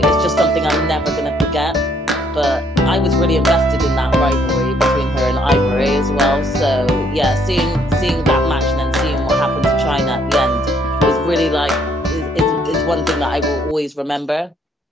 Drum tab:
TB |--x---x---x---x-|--x---x---x---x-|--x---x---x-----|--x---x---x---x-|
CP |----x-------x---|----x-------x---|----x-----------|----x-------x---|
SD |----------------|----------------|------------o---|----------------|
T1 |----------------|----------------|-------------o--|----------------|
T2 |----------------|----------------|--------------o-|----------------|
FT |----------------|----------------|---------------o|----------------|
BD |o-------o-------|o-------o-------|o-------o-------|o-------o-------|

TB |--x---x---x---x-|
CP |----x-------x---|
SD |----------------|
T1 |----------------|
T2 |----------------|
FT |----------------|
BD |o-------o-------|